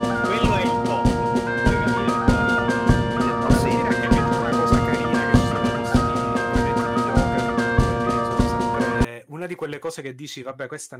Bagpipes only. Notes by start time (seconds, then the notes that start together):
Already playing: A#2 A#3 D5
0.10 G5
0.15 F5
0.24 D#5
0.45 A#4
1.47 C5
1.67 A#4
1.97 D5
2.08 D#5
2.21 G5
2.29 F5
2.58 D5
2.68 C5
2.89 D5
3.17 D#5 F5
3.31 D5
3.50 A#4
3.90 C5
4.07 A#4 D5
4.17 G#4
4.25 A#4
4.42 D5
4.53 D#5
4.74 F5
5.04 D5
5.14 C5
5.35 D5
5.52 D5 F5
5.75 F5
5.92 G5
5.96 D#5
6.36 C5
6.57 A#4
6.80 D#5 F5
6.86 D5
6.96 D#5
7.08 G5
7.16 F5
7.49 D5
7.58 C5
7.78 D5
8.07 D#5
8.18 D5
8.39 A#4
8.74 D5
8.80 C5
8.91 C5 D5
9.01 A#4